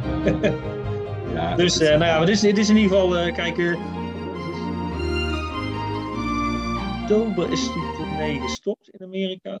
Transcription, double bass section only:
\new Staff \with { instrumentName = "Double bass section" } { \clef bass \time 6/8 \key ees \major \tempo 4. = 98 c,8 c,8 c,8 aes,,8 aes,,8 aes,,8 | bes,,8 bes,,8 bes,,8 bes,,8 bes,,8 bes,,8 | ees,2. | f,2. |
ees,4. aes,,4. | bes,,2~ bes,,8 r8 | ees,4. ees,4. | }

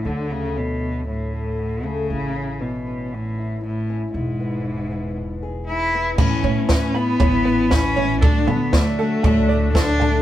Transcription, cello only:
\new Staff \with { instrumentName = "Cello" } { \clef bass \time 4/4 \key a \major \tempo 4 = 118 d8 cis8 b,4 a,4. cis8~ | cis4 b,4 a,4 a,4 | gis,2. e'4 | cis'4 cis'8 b4. cis'4 |
d'8 b8 a2 d'4 | }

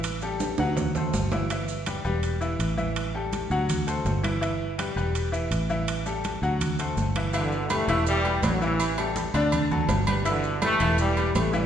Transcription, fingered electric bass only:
\new Staff \with { instrumentName = "Fingered electric bass" } { \clef bass \time 4/4 \key g \major \tempo 4 = 164 a,,4. d,4. g,,4~ | g,,4. e,,4. a,,4~ | a,,4. d,4. g,,4~ | g,,4. e,,4. a,,4~ |
a,,4. d,4. g,,4~ | g,,4. e,,4. a,,4~ | a,,4. d,4. g,,4~ | g,,4. e,,4. a,,4 | }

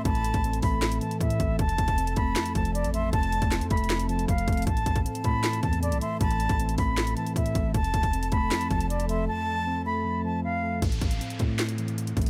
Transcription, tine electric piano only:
\new Staff \with { instrumentName = "Tine electric piano" } { \clef bass \time 4/4 \key a \minor \tempo 4 = 156 <a, e a>4 c'8 a8 a,8 e4 a8 | f,4 c'8 a8 f,8 f4 a8 | f,4 c'8 a8 f,8 f4 a8 | a,4 c'8 a8 a,8 e4 a8 |
a,4 c'8 a8 a,8 e4 a8 | f,4 c'8 a8 f,8 f4 a8 | f,4 c'8 a8 f,8 f4 a8 | a,4 c'8 a8 a,8 e4 a8 | }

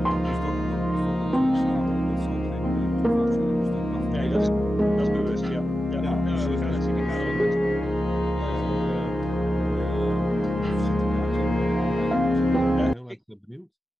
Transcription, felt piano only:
<<
  \new Staff \with { instrumentName = "Felt piano" } { \time 3/4 \key des \major \tempo 4 = 70 c'''2 r4 | r2 aes4~ | aes4 r4. aes'8~ | aes'4. r4. |
r2 f''4 | }
  \new Staff \with { instrumentName = "Felt piano" } { \time 3/4 \key des \major r4. c'4.~ | c'8 bes2 aes8~ | aes4. r4. | r2. |
r2 r8 c'8 | }
>>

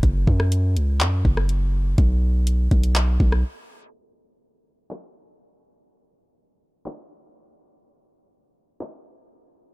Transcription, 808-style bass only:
\new Staff \with { instrumentName = "808-style bass" } { \clef bass \time 4/4 \key fis \mixolydian \tempo 4 = 123 fis,,8 fis,4 cis,8 fis,8 fis,,4. | b,,4. b,,4 b,,8 r4 | r1 | r1 |
r1 | }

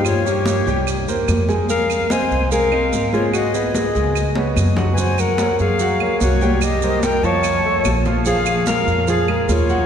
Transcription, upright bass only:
\new Staff \with { instrumentName = "Upright bass" } { \clef bass \time 4/4 \key bes \minor \tempo 4 = 146 g,4. c,4 e,8 f,4~ | f,4. c,4. aes,,4~ | aes,,4. des,4. ges,4~ | ges,4. ges,4. c,4~ |
c,4. f,4. bes,,4~ | bes,,4. f,4. ees,4 | }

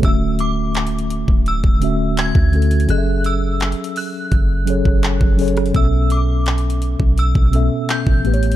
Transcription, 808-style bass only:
\new Staff \with { instrumentName = "808-style bass" } { \clef bass \time 4/4 \key b \dorian \tempo 4 = 84 d,,4.~ d,,16 d,,8 d,,4 d,8. | fis,,4~ fis,,16 r8. fis,,8. fis,,8 fis,,8. | b,,4.~ b,,16 b,,8 b,,8 r8 a,,8. | }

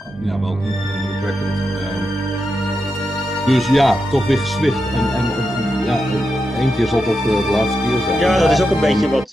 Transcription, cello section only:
\new Staff \with { instrumentName = "Cello section" } { \clef bass \time 4/4 \key g \minor \tempo 4 = 52 g,4 g,4 g,4 g,4 | c,4 c,4 c,4 c,4 | }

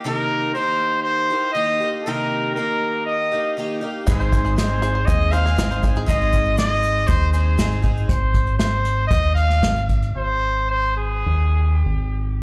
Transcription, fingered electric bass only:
\new Staff \with { instrumentName = "Fingered electric bass" } { \clef bass \time 4/4 \key aes \major \tempo 4 = 119 r1 | r1 | aes,,2 ees,4 aes,,4 | aes,,2 ees,4 aes,,4 |
aes,,2 ees,4 aes,,4 | aes,,2 ees,4 aes,,4 | }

